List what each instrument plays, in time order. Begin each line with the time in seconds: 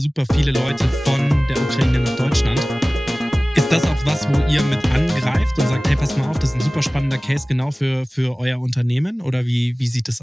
0.29 analog synth bass A#1, grand piano A#3 C4 C#4 F4 G#4, kick, shaker
0.55 analog synth bass A#2, clean electric guitar F4 G#4 A#4 C#5, tenor saxophone G#4, open hi-hat, shaker
0.68 analog synth bass A#2, shaker
0.80 analog synth bass A#1, muted clean electric guitar stroke, kick, snare, shaker
0.93 clean electric guitar F4 G#4 A#4 C#5, shaker
1.05 analog synth bass A#2, tenor saxophone C#5, open hi-hat, shaker
1.18 analog synth bass A#2, shaker
1.30 analog synth bass A#1, tenor saxophone C5, muted clean electric guitar stroke, kick, shaker
1.55 analog synth bass A#2, grand piano A#3 C4 C#4 F4 G#4, clean electric guitar F4 G#4 A#4 C#5, open hi-hat, shaker
1.69 analog synth bass A#2, shaker
1.81 analog synth bass A#1, tenor saxophone A#4, kick, snare, shaker
1.94 grand piano A#3 C#4 F4 G#4, shaker
2.06 analog synth bass A#2, muted clean electric guitar stroke, open hi-hat, shaker
2.19 analog synth bass A#2, muted clean electric guitar stroke, shaker
2.31 analog synth bass A#1, grand piano A#3 C#4 F4 G#4, tenor saxophone G#4, kick, shaker
2.56 analog synth bass A#2, clean electric guitar F4 G#4 A#4 C5, tenor saxophone G#4, open hi-hat, shaker
2.70 analog synth bass A#2, shaker
2.82 analog synth bass A#1, muted clean electric guitar stroke, kick, snare, shaker
2.94 clean electric guitar F4 G#4 A#4 C#5, shaker
3.07 analog synth bass A#2, snare, open hi-hat, shaker
3.20 analog synth bass A#2, shaker
3.32 analog synth bass A#1, muted clean electric guitar stroke, kick, shaker
3.57 analog synth bass A#2, grand piano A#3 C4 C#4 F4 G#4, clean electric guitar F4 G#4 A#4 C#5, open hi-hat, shaker
3.70 analog synth bass A#2, grand piano A#3 C4 C#4 F4 G#4, shaker
3.83 analog synth bass A#1, clean electric guitar G#5, kick, snare, shaker
3.97 shaker
4.07 analog synth bass G#2, clean electric guitar F4 G#4 C5 D#5, tenor saxophone F4, open hi-hat, shaker
4.21 analog synth bass G#2, shaker
4.33 analog synth bass G#1, grand piano A#3 C4 D#4 F4 G#4, kick, shaker
4.58 analog synth bass G#2, clean electric guitar F4 G#4 C5 D#5, tenor saxophone G#4, open hi-hat, high conga, shaker
4.72 analog synth bass G#2, low conga, shaker
4.83 analog synth bass G#1, muted clean electric guitar stroke, kick, snare, low conga, shaker
4.96 clean electric guitar F4 G#4 C5 D#5, muted conga, shaker
5.09 analog synth bass G#2, tenor saxophone C5, open hi-hat, shaker
5.22 analog synth bass G#2, shaker
5.33 analog synth bass G#1, muted clean electric guitar stroke, kick, low conga, shaker
5.59 analog synth bass G#2, grand piano A#3 C4 D#4 F4 G#4, clean electric guitar F4 G#4 C5 F5, tenor saxophone C5, open hi-hat, muted conga, shaker
5.72 analog synth bass G#2, muted conga, shaker
5.85 analog synth bass G#1, kick, snare, shaker
5.97 grand piano A#3 C4 D#4 F4 G#4, shaker
6.09 analog synth bass G#2, muted clean electric guitar stroke, open hi-hat, shaker
6.22 analog synth bass G#2, muted clean electric guitar stroke, shaker
6.34 analog synth bass G#1, grand piano A#3 C4 D#4 F4 G#4, tenor saxophone C5, kick, shaker
6.60 analog synth bass G#2, clean electric guitar F4 G#4 C5 D#5, open hi-hat, high conga, shaker
6.73 analog synth bass G#2, low conga, shaker
6.85 analog synth bass G#1, muted clean electric guitar stroke, kick, snare, low conga, shaker
6.98 clean electric guitar F4 G#4 C5 D#5, muted conga, shaker
7.11 analog synth bass G#2, clean electric guitar A#5, snare, open hi-hat, shaker
7.23 analog synth bass G#2, shaker
7.35 analog synth bass G#1, clean electric guitar G#5, muted clean electric guitar stroke, kick, low conga, shaker
7.50 high conga
7.60 analog synth bass G#2, grand piano A#3 C4 D#4 F4 G#4, clean electric guitar F4 G#4 C5 D#5, open hi-hat, shaker
7.74 analog synth bass G#2, grand piano A#3 C4 D#4 F4 G#4, clean electric guitar G5, shaker
7.86 analog synth bass G#1, grand piano A#3 C4 D#4, clean electric guitar F5, kick, snare, shaker
8.00 shaker
8.11 analog synth bass G#2, grand piano A#3 C4 D#4 F4 C5, clean electric guitar D#5, muted clean electric guitar stroke, open hi-hat, muted conga, shaker
8.24 analog synth bass G#2, shaker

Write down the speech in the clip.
super viele Leute von der Ukraine nach Deutschland. Ist das auch was, wo ihr mit angreift und sagt, hey, pass mal auf, das ist ein super spannender Case genau für, für euer Unternehmen? Oder wie, wie sieht das